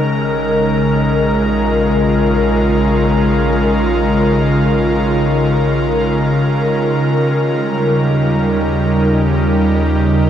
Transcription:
0.00 6.94 A#1 medium
0.00 10.30 C#3 medium
0.00 10.30 D#3 medium
0.00 6.99 G#3 medium
0.00 1.32 D#4 medium
0.00 10.30 D#4 medium
0.00 10.30 A#4 medium
1.21 10.08 F4 medium
6.99 10.30 D#2 medium
7.60 10.30 G3 medium
8.38 10.30 D#4 medium

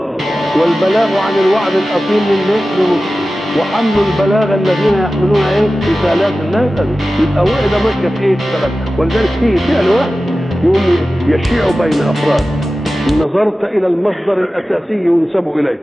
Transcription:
0.20 0.41 D3 medium
0.20 0.42 A3 medium
0.20 0.44 D4 medium
0.43 0.65 D3 medium
0.43 0.66 A3 medium
0.43 0.67 D4 medium
0.66 0.88 D3 medium
0.66 0.89 A3 medium
0.66 0.91 D4 medium
0.90 1.12 D3 medium
0.90 1.13 A3 medium
0.90 1.14 D4 medium
1.13 1.36 D3 medium
1.13 1.37 A3 medium
1.13 1.38 D4 medium
1.37 1.60 D3 medium
1.37 1.61 A3 medium
1.37 1.62 D4 medium
1.61 1.83 D3 medium
1.61 1.84 A3 medium
1.61 1.86 D4 medium
1.85 2.07 D3 medium
1.85 2.07 A3 medium
1.85 3.72 D4 medium
2.07 2.29 G2 medium
2.07 2.30 D3 medium
2.07 2.31 G3 medium
2.30 2.53 G2 medium
2.30 2.54 D3 medium
2.30 2.54 G3 medium
2.54 2.76 G2 medium
2.54 2.78 D3 medium
2.54 2.78 G3 medium
2.78 3.00 G2 medium
2.78 3.01 D3 medium
2.78 3.01 G3 medium
3.01 3.24 G2 medium
3.01 3.25 D3 medium
3.01 3.25 G3 medium
3.25 3.47 G2 medium
3.25 3.48 D3 medium
3.25 3.49 G3 medium
3.48 3.70 G2 medium
3.48 3.70 D3 medium
3.48 3.71 G3 medium
3.71 3.94 D3 medium
3.71 3.94 A3 medium
3.71 3.94 D4 medium
3.95 4.16 D2 medium
3.95 4.17 D3 medium
3.95 4.18 A3 medium
3.95 4.18 D4 medium
4.18 4.85 D3 medium
4.18 4.40 D3 soft
4.18 4.40 A3 medium
4.42 4.63 D3 medium
4.42 4.63 A3 medium
4.65 4.87 D3 medium
4.65 4.88 A3 medium
4.65 4.88 D4 medium
4.88 5.78 D2 medium
4.88 5.10 D3 medium
4.88 5.10 A3 medium
5.12 5.33 D3 medium
5.12 5.34 A3 medium
5.34 5.57 D3 medium
5.34 5.58 A3 medium
5.34 5.58 D4 medium
5.59 5.80 D3 medium
5.59 5.80 A3 medium
5.82 6.04 G1 medium
5.82 6.04 G2 medium
5.82 6.05 D3 medium
5.82 6.05 G3 medium
6.05 6.27 G2 medium
6.05 6.72 G2 medium
6.05 6.28 D3 medium
6.05 6.28 G3 medium
6.29 6.51 G2 medium
6.29 6.51 D3 medium
6.53 6.74 G2 medium
6.53 6.74 D3 medium
6.76 7.42 G1 medium
6.76 6.98 G2 medium
6.76 6.98 D3 medium
6.99 7.22 G2 medium
6.99 7.22 D3 medium
6.99 7.22 G3 medium
7.23 7.44 G2 medium
7.23 7.44 D3 medium
7.46 7.89 C2 medium
7.46 7.68 C3 medium
7.46 7.69 G3 medium
7.46 7.69 C4 medium
7.69 7.91 C3 medium
7.69 7.92 G3 medium
7.69 7.92 C4 medium
7.93 8.14 C3 medium
7.93 8.60 C3 medium
7.93 8.15 G3 medium
8.16 8.38 C3 medium
8.16 8.38 G3 medium
8.39 8.62 C3 medium
8.39 8.62 G3 medium
8.39 8.62 C4 medium
8.63 9.54 C2 medium
8.63 8.85 C3 medium
8.63 8.85 G3 medium
8.86 9.08 C3 medium
8.86 9.08 G3 medium
9.10 9.32 C3 medium
9.10 9.33 G3 medium
9.10 9.33 C4 medium
9.34 9.55 C3 medium
9.34 9.55 G3 medium
9.57 9.79 F2 medium
9.57 9.80 C3 medium
9.57 9.80 F3 medium
9.80 10.03 F2 medium
9.80 10.03 C3 medium
9.80 10.47 F3 medium
9.80 10.03 F3 medium
10.04 10.25 F2 medium
10.04 10.26 C3 medium
10.28 10.49 F2 medium
10.28 10.49 C3 medium
10.51 10.72 F2 medium
10.51 11.41 F2 medium
10.51 10.72 C3 medium
10.74 10.96 F2 medium
10.74 10.97 C3 medium
10.74 10.97 F3 medium
10.98 11.19 F2 medium
10.98 11.19 C3 medium
11.21 11.42 F2 medium
11.21 11.42 C3 medium
11.44 11.66 D2 medium
11.44 11.66 D3 medium
11.44 11.67 A3 medium
11.44 11.67 D4 medium
11.44 kick loud
11.44 closed hi-hat medium
11.68 11.89 D3 soft
11.68 12.35 D3 medium
11.68 11.89 A3 medium
11.68 closed hi-hat soft
11.91 12.13 D3 medium
11.91 12.13 A3 medium
11.91 snare medium
11.91 closed hi-hat medium
12.15 12.37 D3 medium
12.15 12.37 A3 medium
12.15 12.38 D4 medium
12.15 closed hi-hat medium
12.38 13.24 D2 medium
12.38 12.60 D3 medium
12.38 12.60 A3 medium
12.38 kick medium
12.38 closed hi-hat medium
12.62 12.83 D3 medium
12.62 12.83 A3 medium
12.62 closed hi-hat medium
12.85 13.07 D3 medium
12.85 13.08 A3 medium
12.85 13.08 D4 medium
12.85 snare loud
12.85 closed hi-hat medium
13.09 13.24 D3 medium
13.09 13.24 A3 medium
13.09 kick medium
13.09 closed hi-hat medium

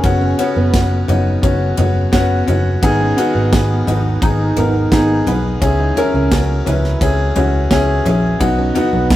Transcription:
0.00 0.32 F#1 loud
0.00 0.28 B3 loud
0.00 0.42 C#4 loud
0.00 kick loud
0.00 ride medium
0.04 1.05 C#3 medium
0.04 0.28 C#4 medium
0.04 0.29 F#4 loud
0.21 0.38 C#4 medium
0.38 0.63 B3 medium
0.38 1.44 B3 medium
0.38 0.63 C#4 medium
0.38 0.63 F#4 loud
0.38 ride medium
0.56 0.70 F#1 medium
0.56 0.73 B3 medium
0.73 1.02 F#1 loud
0.73 0.98 B3 medium
0.73 0.98 C#4 medium
0.73 0.98 F#4 medium
0.73 kick loud
0.73 snare loud
0.73 ride medium
1.08 1.37 F#1 medium
1.08 1.32 B3 medium
1.08 1.33 C#4 medium
1.08 1.57 D#4 medium
1.08 1.33 F#4 medium
1.08 floor tom medium
1.08 ride medium
1.42 1.72 F#1 loud
1.42 1.67 B3 medium
1.42 1.67 C#4 medium
1.42 1.68 F#4 loud
1.42 kick loud
1.42 ride medium
1.77 2.07 F#1 loud
1.77 2.02 B3 medium
1.77 2.02 C#4 medium
1.77 1.95 C#4 medium
1.77 2.03 F#4 medium
1.77 floor tom medium
1.77 ride medium
2.12 2.41 F#1 loud
2.12 2.37 B3 loud
2.12 2.37 C#4 loud
2.12 2.38 F#4 loud
2.12 kick loud
2.12 snare loud
2.12 ride medium
2.47 2.77 F#1 medium
2.47 2.72 B3 medium
2.47 2.72 C#4 medium
2.47 2.73 F#4 loud
2.47 floor tom medium
2.47 ride medium
2.82 3.11 G#1 loud
2.82 3.83 G#2 medium
2.82 3.83 D#3 medium
2.82 3.07 B3 loud
2.82 3.07 D#4 loud
2.82 3.08 G#4 loud
2.82 kick loud
2.82 ride medium
3.00 3.17 C#4 medium
3.17 3.42 B3 loud
3.17 3.42 D#4 loud
3.17 3.42 F#4 loud
3.17 ride medium
3.35 3.49 G#1 medium
3.35 3.52 B3 medium
3.51 3.81 G#1 loud
3.51 3.76 B3 medium
3.51 4.25 B3 loud
3.51 3.77 D#4 medium
3.51 3.77 G#4 medium
3.51 kick loud
3.51 snare loud
3.51 ride medium
3.86 4.16 G#1 medium
3.86 4.11 B3 medium
3.86 4.12 D#4 medium
3.86 4.36 D#4 medium
3.86 4.12 F#4 medium
3.86 floor tom medium
3.86 ride medium
4.21 4.51 G#1 loud
4.21 4.46 B3 medium
4.21 4.47 D#4 medium
4.21 4.92 D#4 loud
4.21 4.47 G#4 medium
4.21 kick loud
4.21 ride medium
4.56 4.85 G#1 loud
4.56 4.81 B3 medium
4.56 4.74 B3 medium
4.56 4.82 D#4 medium
4.56 4.82 A#4 medium
4.56 floor tom medium
4.56 ride medium
4.91 5.20 G#1 loud
4.91 5.16 B3 loud
4.91 5.17 D#4 medium
4.91 5.30 D#4 loud
4.91 5.17 G#4 loud
4.91 kick loud
4.91 snare loud
4.91 ride medium
5.26 5.55 B1 medium
5.26 5.51 B3 medium
5.26 5.97 B3 loud
5.26 5.51 D#4 medium
5.26 5.52 B4 medium
5.26 floor tom medium
5.26 ride medium
5.60 5.90 C#2 loud
5.60 6.62 G#2 medium
5.60 5.86 C#4 medium
5.60 5.86 E4 medium
5.60 5.86 G#4 loud
5.60 kick loud
5.60 ride medium
5.79 5.96 D#4 medium
5.96 6.21 C#4 medium
5.96 6.98 C#4 medium
5.96 6.21 E4 medium
5.96 6.22 A#4 loud
5.96 floor tom medium
5.96 ride medium
6.14 6.28 C#2 medium
6.14 6.31 C#4 medium
6.31 6.60 C#2 loud
6.31 6.56 C#4 medium
6.31 6.56 E4 medium
6.31 6.56 F#4 medium
6.31 kick loud
6.31 snare loud
6.31 ride medium
6.65 6.95 C#2 medium
6.65 6.90 C#4 medium
6.65 6.91 E4 medium
6.65 7.16 E4 medium
6.65 6.91 B4 medium
6.65 floor tom medium
6.65 ride medium
6.84 snare soft
7.00 7.30 C#2 loud
7.00 7.25 C#4 medium
7.00 7.26 E4 medium
7.00 7.26 G#4 loud
7.00 kick loud
7.00 ride medium
7.36 7.65 C#2 loud
7.36 7.60 C#4 medium
7.36 7.53 C#4 medium
7.36 7.61 E4 medium
7.36 7.61 F#4 loud
7.36 floor tom medium
7.36 ride medium
7.70 7.99 C#2 medium
7.70 7.95 C#4 loud
7.70 7.96 E4 loud
7.70 7.96 G#4 loud
7.70 kick loud
7.70 snare loud
7.70 ride medium
8.05 8.34 A#1 medium
8.05 8.30 C#4 medium
8.05 8.30 E4 medium
8.05 8.31 G#4 loud
8.05 floor tom medium
8.05 ride medium
8.39 8.69 B1 loud
8.39 8.64 B3 loud
8.39 8.65 D#4 loud
8.39 8.65 F#4 loud
8.39 kick loud
8.39 ride medium
8.58 8.75 C#4 medium
8.75 8.99 B3 loud
8.75 9.00 D#4 loud
8.75 9.00 F#4 loud
8.75 floor tom medium
8.75 ride medium
8.93 9.07 B1 medium
8.93 9.10 B3 medium
9.09 9.16 B1 loud
9.09 9.16 B3 medium
9.09 9.16 B3 loud
9.09 9.16 D#4 medium
9.09 9.16 F#4 medium
9.09 kick loud
9.09 snare loud
9.09 ride medium

